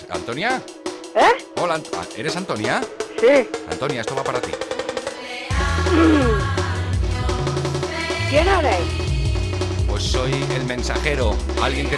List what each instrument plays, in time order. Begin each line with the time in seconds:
Already playing: ambient pad D#4 E4 B4 C#5
0.15 snare, open hi-hat
0.32 open hi-hat
0.50 snare, open hi-hat
0.68 open hi-hat
0.86 snare, open hi-hat
1.04 open hi-hat
1.21 snare, open hi-hat
1.39 open hi-hat
1.57 snare, open hi-hat
1.75 open hi-hat
1.85 open hi-hat
1.93 snare, open hi-hat
2.03 open hi-hat
2.11 open hi-hat
2.28 snare, open hi-hat
2.38 open hi-hat
2.56 open hi-hat
2.64 ambient pad A#4, snare, open hi-hat
2.82 snare, open hi-hat
3.00 snare, open hi-hat
3.18 snare, open hi-hat
3.36 snare, open hi-hat
3.54 snare, open hi-hat
3.72 snare, open hi-hat
3.90 snare, open hi-hat
4.08 snare, open hi-hat
4.17 snare
4.25 snare, open hi-hat
4.35 snare
4.43 snare, open hi-hat
4.53 snare
4.61 snare, open hi-hat
4.71 snare
4.79 snare
4.89 snare
4.97 snare, open hi-hat
5.02 open hi-hat
5.07 snare, open hi-hat
5.11 open hi-hat
5.50 sub bass E2, ambient pad E4 F#4 G#4 D#5, kick, open hi-hat, crash
5.60 snare
5.68 open hi-hat
5.78 snare
5.86 snare, open hi-hat
5.96 snare
6.04 open hi-hat
6.14 snare
6.22 sub bass C#3, kick, open hi-hat
6.40 sub bass F#2, snare, open hi-hat
6.58 snare, open hi-hat
6.75 open hi-hat
6.93 kick, open hi-hat
7.03 snare
7.11 open hi-hat
7.21 kick
7.29 snare, open hi-hat
7.39 sub bass C#3, snare
7.47 snare, open hi-hat
7.57 snare, open hi-hat
7.65 snare, open hi-hat
7.75 snare, open hi-hat
7.83 snare, open hi-hat
8.01 open hi-hat
8.10 snare, open hi-hat
8.18 sub bass G#2
8.28 open hi-hat
8.36 sub bass E2, kick, open hi-hat
8.46 snare
8.54 open hi-hat
8.64 snare
8.72 snare, open hi-hat
8.82 snare
8.90 open hi-hat
8.99 snare
9.07 sub bass C#3, kick, open hi-hat
9.25 sub bass F#2, kick, open hi-hat
9.35 snare
9.43 open hi-hat
9.53 snare
9.61 snare, open hi-hat
9.71 snare
9.79 kick, open hi-hat
9.89 snare
9.97 open hi-hat
10.06 kick
10.14 snare, open hi-hat
10.24 sub bass C#3, snare
10.32 snare, open hi-hat
10.42 snare, open hi-hat
10.50 snare, open hi-hat
10.60 snare
10.68 open hi-hat
10.78 sub bass B1, snare
10.86 snare
10.96 snare
11.04 open hi-hat
11.14 snare
11.22 sub bass C#2, ambient pad D#4 B4 C#5, kick, open hi-hat
11.31 snare
11.40 open hi-hat
11.49 snare
11.57 snare, open hi-hat
11.67 snare
11.75 open hi-hat
11.85 snare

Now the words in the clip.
¿Antonia? ¿Eh? Hola, ah, ¿eres Antonia? Sí. Antonia, esto va para ti. ¿Quién eres? Pues soy el mensajero, alguien que